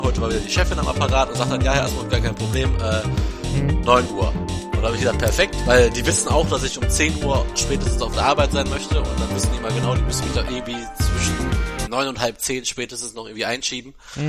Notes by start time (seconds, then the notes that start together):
Already playing: G3 D4 D#4 F4 G4
0.04 kick, snare, closed hi-hat
0.18 D#2, high conga
0.31 D#1, open hi-hat
0.43 G3 C4 D#4 A4 D5, closed hi-hat
0.56 C2 D#4 A4 D5, kick, closed hi-hat
0.70 open hi-hat
0.82 open hi-hat, high conga
0.95 G2 G3 C4 D#4 A4 D5, closed hi-hat
1.09 kick, snare, closed hi-hat
1.22 closed hi-hat
1.35 C3, open hi-hat
1.48 closed hi-hat, high conga
1.60 D#4 A4 D5, kick, closed hi-hat
1.74 closed hi-hat, low conga
1.86 C2 G3 C4 D4 D#4 A4, muted clean electric guitar stroke, open hi-hat
1.99 A2, muted clean electric guitar stroke, closed hi-hat
2.13 A2 G3 C4 D4 D#4 A4, kick, snare, closed hi-hat
2.26 high conga
2.39 A2, open hi-hat
2.52 C2, closed hi-hat
2.64 F2 D#4 G4 A#4, kick, closed hi-hat
2.79 closed hi-hat
2.92 open hi-hat, high conga
3.04 C2 G3 C4 D#4 F4 G4 A#4, closed hi-hat
3.17 kick, snare, closed hi-hat
3.31 closed hi-hat
3.43 F1, open hi-hat
3.57 closed hi-hat, high conga
3.69 G3 C4 D#4 F4 G4 A#4 A5, kick, closed hi-hat
3.83 closed hi-hat
3.95 F2, muted clean electric guitar stroke, open hi-hat
4.08 muted clean electric guitar stroke, closed hi-hat
4.22 kick, snare, closed hi-hat
4.35 F2, high conga
4.48 F1, open hi-hat
4.61 G3 A#3 D4 F4 A5, closed hi-hat
4.73 G2 F4 G4 A#4, kick, closed hi-hat
4.88 open hi-hat
5.01 open hi-hat, high conga
5.12 D2 G3 A#3 D4 F4 G4 A4 A5, closed hi-hat
5.26 kick, snare, closed hi-hat
5.40 closed hi-hat
5.53 G1, open hi-hat
5.66 closed hi-hat, high conga
5.78 F4 G4 A#4, kick, closed hi-hat
5.92 closed hi-hat
6.04 G2 G3 A#3 D4 F4 A4, muted clean electric guitar stroke, open hi-hat
6.17 muted clean electric guitar stroke, closed hi-hat
6.30 G3 A#3 D4 F4 A4, kick, snare, closed hi-hat
6.43 G2, high conga
6.57 G1, open hi-hat
6.70 closed hi-hat
6.82 D#2 F4 G4 D5, kick, closed hi-hat
6.96 closed hi-hat
7.09 open hi-hat, high conga
7.21 A#1 G3 D4 D#4 F4 G4 A#4 D5, closed hi-hat
7.35 kick, snare, closed hi-hat
7.49 closed hi-hat
7.61 D#1, open hi-hat
7.74 closed hi-hat, high conga
7.86 G3 D4 D#4 F4 G4 D5, kick, closed hi-hat
8.01 closed hi-hat
8.13 D#2, muted clean electric guitar stroke, open hi-hat
8.25 muted clean electric guitar stroke, closed hi-hat
8.39 kick, snare, closed hi-hat
8.53 D#2, high conga
8.66 D#1, open hi-hat
8.78 G3 C4 D#4 A4 D5, closed hi-hat
8.91 C2 D#4 A4 D5, kick, closed hi-hat
9.05 open hi-hat
9.18 open hi-hat, high conga
9.30 G2 G3 C4 D#4 A4 D5, closed hi-hat
9.43 kick, snare, closed hi-hat
9.57 closed hi-hat
9.70 C3, open hi-hat
9.83 closed hi-hat, high conga
9.95 D#4 A4 D5, kick, closed hi-hat
10.09 closed hi-hat, low conga
10.22 C2 G3 C4 D4 D#4 A4, muted clean electric guitar stroke, open hi-hat
10.35 A2, muted clean electric guitar stroke, kick, closed hi-hat
10.48 D#5
10.74 G5
11.00 F2 F3 A#3 C4 D#4 G4, kick, closed hi-hat, crash, impact, cabasa
11.13 C4, closed hi-hat, cabasa
11.26 D#4, open hi-hat, cabasa
11.38 C2 F3 A#3 C4 D#4 F4 G4, closed hi-hat, cabasa
11.52 G4 A#4, kick, snare, closed hi-hat, cabasa
11.65 A#3, closed hi-hat, cabasa
11.78 F1 C4 G4, open hi-hat, cabasa